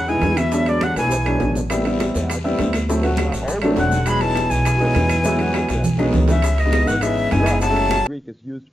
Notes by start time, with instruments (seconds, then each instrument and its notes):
Already playing: upright bass E2, flute F#5
0.07 baritone saxophone E3, grand piano E3 G#3 B3 D#4, flute G#5, high conga, maracas
0.22 upright bass E2, high bongo, low bongo, high conga, high timbale, low timbale, maracas
0.37 baritone saxophone B2, flute E5, high bongo, high conga, high timbale, claves, maracas
0.52 grand piano F#3 G#3 B3 D4, high bongo, high conga, maracas
0.66 baritone saxophone B2, grand piano F#3 G#3 B3 D4, flute D5, high conga, high timbale, maracas
0.81 baritone saxophone D3, flute F#5, high bongo, high conga, high timbale, low timbale, claves, maracas
0.96 upright bass B1, baritone saxophone E3, flute G#5, high bongo, high conga, high timbale, maracas
1.11 high bongo, high conga, maracas
1.25 grand piano F#3 G#3 B3 D4, high conga, high timbale, claves, maracas
1.40 upright bass A1, high bongo, low bongo, high conga, low timbale, maracas
1.55 high bongo, high conga, maracas
1.70 grand piano G3 B3 C4 E4, high bongo, high conga, high timbale, long guiro, claves, maracas
1.85 grand piano G3 B3 C4 E4, high bongo, high conga, high timbale, maracas
2.00 high bongo, high conga, high timbale, low timbale, short guiro, maracas
2.14 upright bass E2, high bongo, high conga, short guiro, maracas
2.29 high bongo, high conga, high timbale, long guiro, claves, maracas
2.44 grand piano G3 B3 C4 E4, high conga, maracas
2.59 upright bass D2, high bongo, low bongo, high conga, high timbale, low timbale, short guiro, maracas
2.73 high bongo, high timbale, short guiro, claves, maracas
2.88 grand piano F#3 A3 C4 E4, high bongo, high conga, long guiro, maracas
3.03 grand piano F#3 A3 C4 F#4, high bongo, high conga, high timbale, maracas
3.17 high bongo, high conga, high timbale, low timbale, short guiro, claves, maracas
3.32 upright bass A1, high bongo, high conga, high timbale, short guiro, maracas
3.47 high bongo, high conga, long guiro, maracas
3.62 grand piano F#3 A3 C4 D4, high conga, high timbale, claves, maracas
3.76 upright bass E1, baritone saxophone D3, flute F#5, high bongo, low bongo, high conga, low timbale, short guiro, maracas
3.91 high bongo, high conga, short guiro, maracas
4.06 grand piano F#3 G#3 B3 D#4, baritone saxophone G#3, flute B5, high bongo, high conga, high timbale, long guiro, claves, maracas
4.21 baritone saxophone E3, grand piano F#3 G#3 B3 D#4, flute A5, high bongo, high timbale, maracas
4.35 high bongo, high conga, high timbale, low timbale, short guiro, maracas
4.50 upright bass B1, baritone saxophone E3, flute G#5, high bongo, high conga, short guiro, maracas
4.65 high bongo, high conga, high timbale, long guiro, claves, maracas
4.80 grand piano F#3 G#3 B3 D#4, high conga, maracas
4.95 upright bass E2, high bongo, low bongo, high conga, high timbale, low timbale, short guiro, maracas
5.10 high bongo, high conga, high timbale, short guiro, claves, maracas
5.24 grand piano F#3 G#3 B3 E4, high bongo, high conga, long guiro, maracas
5.39 grand piano F#3 G#3 B3 F#4, high bongo, high timbale, maracas
5.54 high bongo, high timbale, low timbale, short guiro, claves, maracas
5.69 upright bass B1, high bongo, high timbale, short guiro, maracas
5.84 low conga, long guiro, maracas
5.98 grand piano F#3 G#3 B3 D#4, low bongo, high timbale, claves, maracas
6.13 upright bass C#2, low bongo, low conga, low timbale, short guiro, maracas
6.28 baritone saxophone C#3, flute E5, low bongo, low conga, low timbale, short guiro, maracas
6.42 high bongo, high conga, high timbale, long guiro, claves, maracas
6.58 baritone saxophone B2, flute D#5, high bongo, high conga, high timbale, maracas
6.65 grand piano E3 G#3 B3 D#4
6.73 high bongo, high conga, high timbale, low timbale, short guiro, maracas
6.87 upright bass G#1, baritone saxophone D#3, flute F#5, high bongo, high conga, short guiro, maracas
7.01 baritone saxophone C#3, grand piano E3 G#3 B3 D#4, flute E5, high bongo, high timbale, long guiro, claves, maracas
7.17 high conga, maracas
7.31 upright bass F#1, baritone saxophone E3, flute G#5, high bongo, low bongo, high conga, high timbale, low timbale, short guiro, maracas
7.39 grand piano E3 G#3 B3 D#4
7.46 high bongo, high timbale, short guiro, claves, maracas
7.61 baritone saxophone F#3, flute A5, high bongo, high conga, long guiro, maracas
7.69 grand piano G#3 A3 C#4 E4
7.76 high conga, high timbale, maracas
7.91 high bongo, high conga, high timbale, low timbale, short guiro, claves, maracas